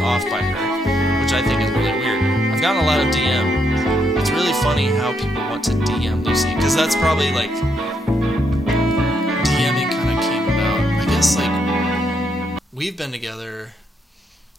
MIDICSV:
0, 0, Header, 1, 6, 480
1, 0, Start_track
1, 0, Tempo, 601202
1, 1399, Time_signature, 4, 2, 24, 8
1, 10049, End_track
2, 0, Start_track
2, 0, Title_t, "Clean electric guitar"
2, 0, Program_c, 0, 27
2, 433, Note_on_c, 0, 61, 69
2, 441, Note_on_c, 0, 64, 94
2, 446, Note_on_c, 0, 69, 82
2, 542, Note_off_c, 0, 69, 0
2, 551, Note_off_c, 0, 64, 0
2, 592, Note_off_c, 0, 61, 0
2, 793, Note_on_c, 0, 69, 56
2, 800, Note_on_c, 0, 64, 54
2, 806, Note_on_c, 0, 61, 41
2, 918, Note_off_c, 0, 69, 0
2, 921, Note_off_c, 0, 64, 0
2, 924, Note_off_c, 0, 61, 0
2, 1150, Note_on_c, 0, 61, 72
2, 1155, Note_on_c, 0, 64, 76
2, 1162, Note_on_c, 0, 69, 87
2, 1261, Note_off_c, 0, 69, 0
2, 1269, Note_off_c, 0, 64, 0
2, 1310, Note_off_c, 0, 61, 0
2, 1388, Note_on_c, 0, 60, 77
2, 1395, Note_on_c, 0, 67, 75
2, 1402, Note_on_c, 0, 69, 84
2, 1549, Note_off_c, 0, 60, 0
2, 1553, Note_off_c, 0, 67, 0
2, 1556, Note_off_c, 0, 69, 0
2, 1628, Note_on_c, 0, 60, 71
2, 1634, Note_on_c, 0, 67, 65
2, 1641, Note_on_c, 0, 69, 68
2, 1738, Note_off_c, 0, 69, 0
2, 1745, Note_off_c, 0, 67, 0
2, 1748, Note_on_c, 0, 69, 57
2, 1751, Note_off_c, 0, 60, 0
2, 1755, Note_on_c, 0, 67, 51
2, 1761, Note_on_c, 0, 60, 51
2, 1861, Note_off_c, 0, 60, 0
2, 1866, Note_off_c, 0, 67, 0
2, 1869, Note_off_c, 0, 69, 0
2, 2349, Note_on_c, 0, 60, 72
2, 2355, Note_on_c, 0, 66, 72
2, 2363, Note_on_c, 0, 69, 80
2, 2463, Note_off_c, 0, 69, 0
2, 2471, Note_off_c, 0, 66, 0
2, 2510, Note_off_c, 0, 60, 0
2, 2712, Note_on_c, 0, 69, 66
2, 2719, Note_on_c, 0, 66, 52
2, 2725, Note_on_c, 0, 60, 54
2, 2827, Note_off_c, 0, 60, 0
2, 2832, Note_off_c, 0, 66, 0
2, 2838, Note_off_c, 0, 69, 0
2, 2953, Note_on_c, 0, 69, 64
2, 2960, Note_on_c, 0, 66, 59
2, 2964, Note_on_c, 0, 60, 51
2, 3064, Note_off_c, 0, 60, 0
2, 3071, Note_off_c, 0, 66, 0
2, 3074, Note_on_c, 0, 60, 78
2, 3076, Note_off_c, 0, 69, 0
2, 3080, Note_on_c, 0, 66, 91
2, 3085, Note_on_c, 0, 69, 80
2, 3187, Note_off_c, 0, 69, 0
2, 3196, Note_off_c, 0, 66, 0
2, 3233, Note_off_c, 0, 60, 0
2, 3314, Note_on_c, 0, 62, 67
2, 3320, Note_on_c, 0, 66, 73
2, 3327, Note_on_c, 0, 71, 89
2, 3473, Note_off_c, 0, 62, 0
2, 3476, Note_off_c, 0, 66, 0
2, 3479, Note_off_c, 0, 71, 0
2, 3553, Note_on_c, 0, 62, 74
2, 3559, Note_on_c, 0, 66, 70
2, 3566, Note_on_c, 0, 71, 65
2, 3666, Note_off_c, 0, 71, 0
2, 3672, Note_off_c, 0, 66, 0
2, 3676, Note_on_c, 0, 71, 61
2, 3678, Note_off_c, 0, 62, 0
2, 3682, Note_on_c, 0, 66, 60
2, 3689, Note_on_c, 0, 62, 52
2, 3781, Note_off_c, 0, 62, 0
2, 3786, Note_off_c, 0, 66, 0
2, 3789, Note_off_c, 0, 71, 0
2, 4272, Note_on_c, 0, 62, 78
2, 4279, Note_on_c, 0, 66, 74
2, 4285, Note_on_c, 0, 71, 75
2, 4385, Note_off_c, 0, 71, 0
2, 4394, Note_off_c, 0, 66, 0
2, 4432, Note_off_c, 0, 62, 0
2, 4633, Note_on_c, 0, 71, 58
2, 4642, Note_on_c, 0, 66, 54
2, 4647, Note_on_c, 0, 62, 47
2, 4743, Note_off_c, 0, 62, 0
2, 4749, Note_off_c, 0, 66, 0
2, 4754, Note_off_c, 0, 71, 0
2, 4996, Note_on_c, 0, 62, 78
2, 5003, Note_on_c, 0, 66, 77
2, 5008, Note_on_c, 0, 71, 86
2, 5106, Note_off_c, 0, 71, 0
2, 5117, Note_off_c, 0, 66, 0
2, 5155, Note_off_c, 0, 62, 0
2, 5239, Note_on_c, 0, 64, 65
2, 5246, Note_on_c, 0, 70, 81
2, 5252, Note_on_c, 0, 73, 80
2, 5396, Note_off_c, 0, 64, 0
2, 5399, Note_off_c, 0, 70, 0
2, 5403, Note_off_c, 0, 73, 0
2, 5478, Note_on_c, 0, 64, 67
2, 5485, Note_on_c, 0, 70, 67
2, 5492, Note_on_c, 0, 73, 69
2, 5591, Note_off_c, 0, 73, 0
2, 5596, Note_off_c, 0, 70, 0
2, 5601, Note_on_c, 0, 73, 61
2, 5602, Note_off_c, 0, 64, 0
2, 5606, Note_on_c, 0, 70, 56
2, 5611, Note_on_c, 0, 64, 52
2, 5712, Note_off_c, 0, 64, 0
2, 5718, Note_off_c, 0, 70, 0
2, 5720, Note_off_c, 0, 73, 0
2, 6200, Note_on_c, 0, 64, 83
2, 6208, Note_on_c, 0, 70, 80
2, 6214, Note_on_c, 0, 73, 88
2, 6309, Note_off_c, 0, 73, 0
2, 6318, Note_off_c, 0, 70, 0
2, 6357, Note_off_c, 0, 64, 0
2, 6557, Note_on_c, 0, 73, 61
2, 6565, Note_on_c, 0, 70, 55
2, 6571, Note_on_c, 0, 64, 57
2, 6672, Note_off_c, 0, 64, 0
2, 6676, Note_off_c, 0, 70, 0
2, 6681, Note_off_c, 0, 73, 0
2, 6919, Note_on_c, 0, 64, 93
2, 6926, Note_on_c, 0, 70, 80
2, 6934, Note_on_c, 0, 73, 87
2, 7034, Note_off_c, 0, 73, 0
2, 7045, Note_off_c, 0, 70, 0
2, 7077, Note_off_c, 0, 64, 0
2, 7163, Note_on_c, 0, 62, 76
2, 7170, Note_on_c, 0, 69, 68
2, 7175, Note_on_c, 0, 73, 80
2, 7319, Note_off_c, 0, 62, 0
2, 7322, Note_off_c, 0, 69, 0
2, 7325, Note_off_c, 0, 73, 0
2, 7401, Note_on_c, 0, 62, 74
2, 7407, Note_on_c, 0, 69, 76
2, 7413, Note_on_c, 0, 73, 75
2, 7509, Note_off_c, 0, 73, 0
2, 7518, Note_off_c, 0, 69, 0
2, 7519, Note_on_c, 0, 73, 58
2, 7521, Note_off_c, 0, 62, 0
2, 7528, Note_on_c, 0, 69, 61
2, 7531, Note_on_c, 0, 62, 51
2, 7628, Note_off_c, 0, 62, 0
2, 7633, Note_off_c, 0, 69, 0
2, 7636, Note_off_c, 0, 73, 0
2, 8117, Note_on_c, 0, 62, 87
2, 8123, Note_on_c, 0, 69, 79
2, 8130, Note_on_c, 0, 73, 99
2, 8227, Note_off_c, 0, 73, 0
2, 8236, Note_off_c, 0, 69, 0
2, 8276, Note_off_c, 0, 62, 0
2, 8476, Note_on_c, 0, 73, 60
2, 8483, Note_on_c, 0, 69, 54
2, 8489, Note_on_c, 0, 62, 48
2, 8590, Note_off_c, 0, 62, 0
2, 8594, Note_off_c, 0, 69, 0
2, 8597, Note_off_c, 0, 73, 0
2, 8836, Note_on_c, 0, 62, 74
2, 8841, Note_on_c, 0, 69, 82
2, 8847, Note_on_c, 0, 73, 78
2, 8949, Note_off_c, 0, 73, 0
2, 8959, Note_off_c, 0, 69, 0
2, 8995, Note_off_c, 0, 62, 0
2, 9075, Note_on_c, 0, 62, 74
2, 9082, Note_on_c, 0, 68, 90
2, 9087, Note_on_c, 0, 71, 90
2, 9235, Note_off_c, 0, 62, 0
2, 9238, Note_off_c, 0, 68, 0
2, 9240, Note_off_c, 0, 71, 0
2, 9312, Note_on_c, 0, 62, 69
2, 9318, Note_on_c, 0, 68, 69
2, 9324, Note_on_c, 0, 71, 83
2, 9426, Note_off_c, 0, 71, 0
2, 9432, Note_off_c, 0, 68, 0
2, 9435, Note_on_c, 0, 71, 67
2, 9437, Note_off_c, 0, 62, 0
2, 9442, Note_on_c, 0, 68, 55
2, 9447, Note_on_c, 0, 62, 49
2, 9548, Note_off_c, 0, 62, 0
2, 9553, Note_off_c, 0, 68, 0
2, 9557, Note_off_c, 0, 71, 0
2, 10049, End_track
3, 0, Start_track
3, 0, Title_t, "Cello"
3, 0, Program_c, 1, 42
3, 0, Note_on_c, 1, 68, 90
3, 207, Note_on_c, 1, 66, 96
3, 219, Note_off_c, 1, 68, 0
3, 443, Note_off_c, 1, 66, 0
3, 452, Note_on_c, 1, 64, 98
3, 669, Note_off_c, 1, 64, 0
3, 692, Note_on_c, 1, 61, 100
3, 1406, Note_on_c, 1, 60, 109
3, 1418, Note_off_c, 1, 61, 0
3, 3084, Note_on_c, 1, 69, 91
3, 3096, Note_off_c, 1, 60, 0
3, 3325, Note_on_c, 1, 67, 103
3, 3337, Note_off_c, 1, 69, 0
3, 3563, Note_on_c, 1, 71, 95
3, 3575, Note_off_c, 1, 67, 0
3, 3804, Note_on_c, 1, 69, 92
3, 3816, Note_off_c, 1, 71, 0
3, 4046, Note_on_c, 1, 67, 84
3, 4058, Note_off_c, 1, 69, 0
3, 4283, Note_off_c, 1, 67, 0
3, 5010, Note_on_c, 1, 66, 85
3, 5229, Note_off_c, 1, 66, 0
3, 5257, Note_on_c, 1, 64, 101
3, 5473, Note_off_c, 1, 64, 0
3, 5500, Note_on_c, 1, 68, 94
3, 5738, Note_on_c, 1, 66, 88
3, 5750, Note_off_c, 1, 68, 0
3, 5970, Note_off_c, 1, 66, 0
3, 5975, Note_on_c, 1, 64, 79
3, 6192, Note_off_c, 1, 64, 0
3, 6936, Note_on_c, 1, 64, 99
3, 7416, Note_on_c, 1, 62, 98
3, 7428, Note_off_c, 1, 64, 0
3, 7530, Note_on_c, 1, 66, 104
3, 7542, Note_off_c, 1, 62, 0
3, 7893, Note_on_c, 1, 64, 100
3, 7905, Note_off_c, 1, 66, 0
3, 8375, Note_on_c, 1, 62, 86
3, 8386, Note_off_c, 1, 64, 0
3, 8611, Note_on_c, 1, 61, 93
3, 8623, Note_off_c, 1, 62, 0
3, 8847, Note_off_c, 1, 61, 0
3, 8857, Note_on_c, 1, 59, 98
3, 10049, Note_off_c, 1, 59, 0
3, 10049, End_track
4, 0, Start_track
4, 0, Title_t, "Tine electric piano"
4, 0, Program_c, 2, 4
4, 0, Control_c, 2, 64, 127
4, 0, Note_on_c, 2, 57, 65
4, 0, Note_on_c, 2, 61, 65
4, 0, Note_on_c, 2, 64, 63
4, 0, Note_on_c, 2, 80, 73
4, 274, Note_off_c, 2, 57, 0
4, 276, Note_off_c, 2, 61, 0
4, 278, Note_off_c, 2, 64, 0
4, 279, Note_off_c, 2, 80, 0
4, 676, Note_on_c, 2, 57, 64
4, 676, Note_on_c, 2, 61, 56
4, 681, Note_on_c, 2, 64, 55
4, 685, Note_on_c, 2, 68, 68
4, 1076, Note_off_c, 2, 57, 0
4, 1076, Note_off_c, 2, 61, 0
4, 1078, Note_off_c, 2, 64, 0
4, 1080, Note_off_c, 2, 68, 0
4, 1159, Note_on_c, 2, 57, 70
4, 1161, Note_on_c, 2, 61, 67
4, 1164, Note_on_c, 2, 64, 68
4, 1168, Note_on_c, 2, 68, 74
4, 1358, Note_off_c, 2, 57, 0
4, 1359, Note_off_c, 2, 61, 0
4, 1361, Note_off_c, 2, 64, 0
4, 1362, Note_off_c, 2, 68, 0
4, 1399, Note_on_c, 2, 71, 75
4, 1402, Note_on_c, 2, 60, 61
4, 1407, Note_on_c, 2, 64, 65
4, 1407, Note_on_c, 2, 67, 76
4, 1408, Control_c, 2, 64, 0
4, 1545, Control_c, 2, 64, 127
4, 2196, Note_off_c, 2, 71, 0
4, 2198, Note_off_c, 2, 60, 0
4, 2200, Note_off_c, 2, 64, 0
4, 2200, Note_off_c, 2, 67, 0
4, 2354, Note_on_c, 2, 57, 90
4, 2357, Note_on_c, 2, 60, 76
4, 2361, Note_on_c, 2, 64, 79
4, 2365, Note_on_c, 2, 66, 102
4, 2370, Control_c, 2, 64, 0
4, 2511, Control_c, 2, 64, 127
4, 2556, Note_off_c, 2, 57, 0
4, 2557, Note_off_c, 2, 60, 0
4, 2559, Note_off_c, 2, 64, 0
4, 2561, Note_off_c, 2, 66, 0
4, 2596, Note_on_c, 2, 57, 73
4, 2600, Note_on_c, 2, 60, 71
4, 2602, Note_on_c, 2, 64, 65
4, 2607, Note_on_c, 2, 66, 80
4, 2996, Note_off_c, 2, 57, 0
4, 2998, Note_off_c, 2, 60, 0
4, 2999, Note_off_c, 2, 64, 0
4, 3002, Note_off_c, 2, 66, 0
4, 3076, Note_on_c, 2, 57, 65
4, 3078, Note_on_c, 2, 60, 67
4, 3081, Note_on_c, 2, 64, 66
4, 3084, Note_on_c, 2, 66, 75
4, 3277, Note_off_c, 2, 57, 0
4, 3278, Note_off_c, 2, 60, 0
4, 3279, Note_off_c, 2, 64, 0
4, 3281, Note_off_c, 2, 66, 0
4, 3315, Note_on_c, 2, 57, 67
4, 3318, Note_on_c, 2, 59, 62
4, 3322, Note_on_c, 2, 62, 64
4, 3324, Note_on_c, 2, 78, 78
4, 3331, Control_c, 2, 64, 0
4, 3465, Control_c, 2, 64, 127
4, 4115, Note_off_c, 2, 57, 0
4, 4116, Note_off_c, 2, 59, 0
4, 4118, Note_off_c, 2, 62, 0
4, 4119, Note_off_c, 2, 78, 0
4, 4514, Note_on_c, 2, 57, 79
4, 4518, Note_on_c, 2, 59, 67
4, 4522, Note_on_c, 2, 62, 73
4, 4525, Note_on_c, 2, 66, 78
4, 4916, Note_off_c, 2, 57, 0
4, 4918, Note_off_c, 2, 59, 0
4, 4920, Note_off_c, 2, 62, 0
4, 4922, Note_off_c, 2, 66, 0
4, 5001, Note_on_c, 2, 57, 69
4, 5006, Note_on_c, 2, 59, 59
4, 5008, Note_on_c, 2, 62, 57
4, 5011, Note_on_c, 2, 66, 76
4, 5200, Note_off_c, 2, 57, 0
4, 5203, Note_off_c, 2, 59, 0
4, 5204, Note_off_c, 2, 62, 0
4, 5205, Note_off_c, 2, 66, 0
4, 5240, Note_on_c, 2, 56, 65
4, 5244, Note_on_c, 2, 58, 61
4, 5248, Note_on_c, 2, 61, 60
4, 5251, Note_on_c, 2, 64, 74
4, 5252, Control_c, 2, 64, 0
4, 5372, Control_c, 2, 64, 127
4, 6038, Note_off_c, 2, 56, 0
4, 6040, Note_off_c, 2, 58, 0
4, 6042, Note_off_c, 2, 61, 0
4, 6043, Note_off_c, 2, 64, 0
4, 6444, Note_on_c, 2, 56, 72
4, 6447, Note_on_c, 2, 58, 68
4, 6450, Note_on_c, 2, 61, 73
4, 6455, Note_on_c, 2, 64, 83
4, 6842, Note_off_c, 2, 56, 0
4, 6843, Note_off_c, 2, 58, 0
4, 6844, Note_off_c, 2, 61, 0
4, 6847, Note_off_c, 2, 64, 0
4, 6918, Note_on_c, 2, 56, 69
4, 6921, Note_on_c, 2, 58, 69
4, 6926, Note_on_c, 2, 61, 66
4, 6928, Note_on_c, 2, 64, 78
4, 7119, Note_off_c, 2, 56, 0
4, 7121, Note_off_c, 2, 58, 0
4, 7123, Note_off_c, 2, 61, 0
4, 7125, Note_off_c, 2, 64, 0
4, 7156, Note_on_c, 2, 54, 68
4, 7159, Note_on_c, 2, 57, 67
4, 7163, Note_on_c, 2, 61, 61
4, 7165, Note_on_c, 2, 62, 78
4, 7174, Control_c, 2, 64, 0
4, 7334, Control_c, 2, 64, 127
4, 7957, Note_off_c, 2, 54, 0
4, 7958, Note_off_c, 2, 57, 0
4, 7960, Note_off_c, 2, 61, 0
4, 7961, Note_off_c, 2, 62, 0
4, 8358, Note_on_c, 2, 54, 66
4, 8362, Note_on_c, 2, 57, 57
4, 8362, Note_on_c, 2, 73, 62
4, 8368, Note_on_c, 2, 62, 55
4, 8417, Note_off_c, 2, 62, 0
4, 8418, Note_on_c, 2, 64, 74
4, 8759, Note_off_c, 2, 54, 0
4, 8761, Note_off_c, 2, 57, 0
4, 8761, Note_off_c, 2, 73, 0
4, 8789, Note_off_c, 2, 64, 0
4, 8836, Note_on_c, 2, 54, 73
4, 8838, Note_on_c, 2, 57, 59
4, 8841, Note_on_c, 2, 61, 65
4, 8846, Note_on_c, 2, 62, 83
4, 9039, Note_off_c, 2, 54, 0
4, 9040, Note_off_c, 2, 57, 0
4, 9041, Note_off_c, 2, 61, 0
4, 9043, Note_off_c, 2, 62, 0
4, 9075, Note_on_c, 2, 40, 68
4, 9076, Note_on_c, 2, 54, 61
4, 9079, Note_on_c, 2, 55, 51
4, 9080, Note_on_c, 2, 59, 69
4, 9084, Note_on_c, 2, 62, 71
4, 9093, Control_c, 2, 64, 0
4, 9131, Note_on_c, 2, 56, 63
4, 9133, Note_off_c, 2, 55, 0
4, 9239, Control_c, 2, 64, 127
4, 9875, Note_off_c, 2, 40, 0
4, 9876, Note_off_c, 2, 54, 0
4, 9878, Note_off_c, 2, 59, 0
4, 9880, Note_off_c, 2, 62, 0
4, 9903, Note_off_c, 2, 56, 0
4, 10049, End_track
5, 0, Start_track
5, 0, Title_t, "Fretless electric bass"
5, 0, Program_c, 3, 35
5, 0, Note_on_c, 3, 42, 95
5, 129, Note_off_c, 3, 42, 0
5, 320, Note_on_c, 3, 30, 79
5, 404, Note_off_c, 3, 30, 0
5, 680, Note_on_c, 3, 30, 80
5, 920, Note_off_c, 3, 30, 0
5, 920, Note_on_c, 3, 28, 90
5, 1089, Note_off_c, 3, 28, 0
5, 1160, Note_on_c, 3, 32, 91
5, 1329, Note_off_c, 3, 32, 0
5, 1398, Note_on_c, 3, 33, 94
5, 1483, Note_off_c, 3, 33, 0
5, 1758, Note_on_c, 3, 43, 68
5, 1843, Note_off_c, 3, 43, 0
5, 1880, Note_on_c, 3, 45, 98
5, 2049, Note_off_c, 3, 45, 0
5, 2237, Note_on_c, 3, 40, 78
5, 2354, Note_off_c, 3, 40, 0
5, 2354, Note_on_c, 3, 38, 104
5, 2526, Note_off_c, 3, 38, 0
5, 2596, Note_on_c, 3, 42, 81
5, 2767, Note_off_c, 3, 42, 0
5, 2836, Note_on_c, 3, 38, 93
5, 3007, Note_off_c, 3, 38, 0
5, 3077, Note_on_c, 3, 30, 89
5, 3248, Note_off_c, 3, 30, 0
5, 3318, Note_on_c, 3, 31, 103
5, 3404, Note_off_c, 3, 31, 0
5, 3680, Note_on_c, 3, 35, 71
5, 3765, Note_off_c, 3, 35, 0
5, 3800, Note_on_c, 3, 43, 92
5, 3969, Note_off_c, 3, 43, 0
5, 4161, Note_on_c, 3, 31, 79
5, 4245, Note_off_c, 3, 31, 0
5, 4521, Note_on_c, 3, 31, 94
5, 4691, Note_off_c, 3, 31, 0
5, 4763, Note_on_c, 3, 28, 85
5, 4932, Note_off_c, 3, 28, 0
5, 5003, Note_on_c, 3, 29, 80
5, 5172, Note_off_c, 3, 29, 0
5, 5244, Note_on_c, 3, 30, 98
5, 5328, Note_off_c, 3, 30, 0
5, 5603, Note_on_c, 3, 40, 82
5, 5721, Note_off_c, 3, 40, 0
5, 5721, Note_on_c, 3, 42, 96
5, 5891, Note_off_c, 3, 42, 0
5, 6083, Note_on_c, 3, 37, 78
5, 6167, Note_off_c, 3, 37, 0
5, 6443, Note_on_c, 3, 34, 75
5, 6613, Note_off_c, 3, 34, 0
5, 6684, Note_on_c, 3, 37, 81
5, 6853, Note_off_c, 3, 37, 0
5, 6922, Note_on_c, 3, 34, 94
5, 7092, Note_off_c, 3, 34, 0
5, 7163, Note_on_c, 3, 35, 107
5, 7248, Note_off_c, 3, 35, 0
5, 7527, Note_on_c, 3, 38, 69
5, 7610, Note_off_c, 3, 38, 0
5, 7644, Note_on_c, 3, 47, 93
5, 7813, Note_off_c, 3, 47, 0
5, 8006, Note_on_c, 3, 35, 85
5, 8090, Note_off_c, 3, 35, 0
5, 8364, Note_on_c, 3, 35, 79
5, 8533, Note_off_c, 3, 35, 0
5, 8605, Note_on_c, 3, 33, 95
5, 8774, Note_off_c, 3, 33, 0
5, 8841, Note_on_c, 3, 39, 88
5, 9012, Note_off_c, 3, 39, 0
5, 10049, End_track
6, 0, Start_track
6, 0, Title_t, "Muted clean electric guitar strokes"
6, 74, Note_on_c, 9, 29, 45
6, 153, Note_off_c, 9, 29, 0
6, 316, Note_on_c, 9, 29, 54
6, 396, Note_off_c, 9, 29, 0
6, 551, Note_on_c, 9, 29, 45
6, 631, Note_off_c, 9, 29, 0
6, 676, Note_on_c, 9, 29, 39
6, 756, Note_off_c, 9, 29, 0
6, 1034, Note_on_c, 9, 29, 49
6, 1113, Note_off_c, 9, 29, 0
6, 1271, Note_on_c, 9, 29, 48
6, 1351, Note_off_c, 9, 29, 0
6, 1871, Note_on_c, 9, 29, 38
6, 1950, Note_off_c, 9, 29, 0
6, 1990, Note_on_c, 9, 29, 36
6, 2070, Note_off_c, 9, 29, 0
6, 2231, Note_on_c, 9, 29, 48
6, 2311, Note_off_c, 9, 29, 0
6, 2472, Note_on_c, 9, 29, 44
6, 2552, Note_off_c, 9, 29, 0
6, 2591, Note_on_c, 9, 29, 31
6, 2670, Note_off_c, 9, 29, 0
6, 2836, Note_on_c, 9, 29, 42
6, 2916, Note_off_c, 9, 29, 0
6, 3197, Note_on_c, 9, 29, 46
6, 3277, Note_off_c, 9, 29, 0
6, 3790, Note_on_c, 9, 29, 40
6, 3870, Note_off_c, 9, 29, 0
6, 3914, Note_on_c, 9, 29, 43
6, 3994, Note_off_c, 9, 29, 0
6, 4157, Note_on_c, 9, 29, 43
6, 4237, Note_off_c, 9, 29, 0
6, 4394, Note_on_c, 9, 29, 43
6, 4474, Note_off_c, 9, 29, 0
6, 4513, Note_on_c, 9, 29, 39
6, 4593, Note_off_c, 9, 29, 0
6, 4753, Note_on_c, 9, 29, 42
6, 4833, Note_off_c, 9, 29, 0
6, 4875, Note_on_c, 9, 29, 52
6, 4955, Note_off_c, 9, 29, 0
6, 5116, Note_on_c, 9, 29, 46
6, 5196, Note_off_c, 9, 29, 0
6, 5721, Note_on_c, 9, 29, 35
6, 5801, Note_off_c, 9, 29, 0
6, 5839, Note_on_c, 9, 29, 49
6, 5918, Note_off_c, 9, 29, 0
6, 6078, Note_on_c, 9, 29, 46
6, 6157, Note_off_c, 9, 29, 0
6, 6319, Note_on_c, 9, 29, 45
6, 6398, Note_off_c, 9, 29, 0
6, 6441, Note_on_c, 9, 29, 51
6, 6521, Note_off_c, 9, 29, 0
6, 6682, Note_on_c, 9, 29, 46
6, 6762, Note_off_c, 9, 29, 0
6, 6801, Note_on_c, 9, 29, 53
6, 6881, Note_off_c, 9, 29, 0
6, 7044, Note_on_c, 9, 29, 41
6, 7124, Note_off_c, 9, 29, 0
6, 7638, Note_on_c, 9, 29, 50
6, 7717, Note_off_c, 9, 29, 0
6, 7760, Note_on_c, 9, 29, 38
6, 7840, Note_off_c, 9, 29, 0
6, 7996, Note_on_c, 9, 29, 55
6, 8076, Note_off_c, 9, 29, 0
6, 8236, Note_on_c, 9, 29, 47
6, 8316, Note_off_c, 9, 29, 0
6, 8356, Note_on_c, 9, 29, 43
6, 8436, Note_off_c, 9, 29, 0
6, 8600, Note_on_c, 9, 29, 34
6, 8680, Note_off_c, 9, 29, 0
6, 8719, Note_on_c, 9, 29, 43
6, 8799, Note_off_c, 9, 29, 0
6, 8959, Note_on_c, 9, 29, 49
6, 9038, Note_off_c, 9, 29, 0
6, 9558, Note_on_c, 9, 29, 43
6, 9638, Note_off_c, 9, 29, 0
6, 9680, Note_on_c, 9, 29, 36
6, 9760, Note_off_c, 9, 29, 0
6, 9915, Note_on_c, 9, 29, 46
6, 9995, Note_off_c, 9, 29, 0
6, 10049, End_track
0, 0, End_of_file